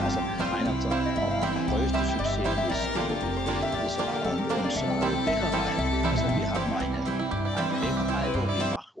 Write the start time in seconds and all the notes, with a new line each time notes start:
Already playing: G1 F2 G4
0.01 C4 F4 A5
0.13 A1 A2
0.38 A#1 F3 G3 A3 C4 F4 C5 G5
0.53 C4 F4
0.65 C2 C3 E4
0.90 E3 G3 C4 E4 C5 F5 G5
1.04 C4 E4 D#5
1.16 G1 G2 E5
1.31 F5
1.41 E3 G3 C4 E4 C5 G5
1.56 G#5
1.68 C2 C3 G4 G5
1.82 C5
1.93 E3 G3 C4 E4 C5 E5 G5
2.08 G5
2.19 G1 G2 E5
2.32 G4
2.44 E3 G3 C4 E4 G4 C5 G5
2.58 C4 E4 E5
2.69 A#1 A#2 A#4 D5
2.84 C5
2.95 D3 A#3 D4 F4 G4 A#4 D5 A#5
3.09 D4 F4 A4
3.21 F1 F2 A#4
3.37 C5
3.46 D3 A#3 D4 F4 D5 A#5
3.60 D4 F4 E5
3.72 A#1 A#2 D5
3.98 D3 A#3 D4 F4 D5 A#5
4.13 A#4
4.24 F1 F2 A4
4.38 A#4
4.49 D3 A#3 D4 F4 C5 D5 A#5
4.64 D5
4.75 C2 C3 A4 E5
4.90 G5
5.01 E3 G3 C4 E4 C5 G5
5.15 C4 E4
5.27 G1 G2 E5
5.41 D5
5.52 E3 G3 C4 E4 A#4 C5 G5
5.67 D5
5.78 C2 C3 E5
5.93 G4
6.03 E3 G3 C4 E4 C5 G5
6.17 C4 E4 E5
6.28 G1 G2 E5
6.54 E3 G3 C4 E4 G4 C5 G5
6.68 C4 E4
6.80 C2 C3 E3
6.94 G3
7.05 E3 G3 C4 E4 C5 G5
7.19 C4 E4
7.31 G2 G4
7.45 E4 D5
7.57 E3 G3 C4 E4 C5 E5 G5
7.71 E3 C4 E4 E5
7.82 C2 C3 C4
7.97 G4
8.08 E3 G3 C4 E4 C5 G5
8.22 C4 E4 B4
8.34 G2 G3 C5
8.47 E4 D5
8.59 E3 G3 C4 E4 C5 E5 G5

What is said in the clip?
also einer der auch größten Success ist, dem, ist äh, unsere Bäckerei. Also mhm. wir haben eine, eine Bäckerei, wo wir machen